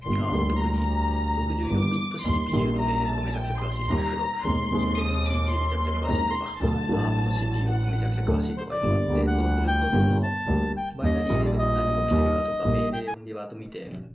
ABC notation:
X:1
M:4/4
L:1/16
Q:1/4=110
K:Gm
V:1 name="Violin section"
c'4 b8 d'4 | c'4 b2 a2 g2 c'2 b4 | c'4 e'2 d'2 c'4 b2 c'2 | a8 ^f6 z2 |
z16 | z16 |]
V:2 name="Bandoneon"
z16 | z16 | z16 | z12 z2 c d- |
d3 ^f3 g4 a4 g2 | e3 d e8- e2 g _a |]
V:3 name="Upright piano" clef=bass
[G,,,G,,D,G,B,G]2 [D,,D,G,B,G]8- [D,,D,G,B,G]2 [G,,,G,,D,G,B,G]2 z2 | [E,,E,G,B,G]2 [B,,,B,,E,G,B,G]8- [B,,,B,,E,G,B,G]2 [E,,E,G,B,G]2 z2 | [E,,E,_A,C_A]2 [E,,E,A,CA]8- [E,,E,A,CA]2 [E,,E,A,CA]2 z2 | [D,,D,^F,A,DA]2 [A,,,A,,F,A,DA]8- [A,,,A,,F,A,DA]2 [D,,D,F,A,DA]2 z2 |
[G,,,G,,D,G,B,G]2 [D,,D,G,B,G]6 [G,,,G,,D,G,B,G]2 z2 [D,,D,G,B,G]2 z2 | [E,,E,G,B,G]2 [B,,,B,,E,G,B,G]6 [E,,E,G,B,G]2 z2 [B,,,B,,E,G,B,G]2 z2 |]
V:4 name="Double bass" clef=bass
G,,,2 D,,8- D,,2 G,,,2 z2 | E,,2 B,,,8- B,,,2 E,,2 z2 | E,,2 E,,8- E,,2 E,,2 z2 | D,,2 A,,,8- A,,,2 D,,2 z2 |
G,,,2 D,,6 G,,,2 z2 D,,2 z2 | E,,2 B,,,6 E,,2 z2 B,,,2 z2 |]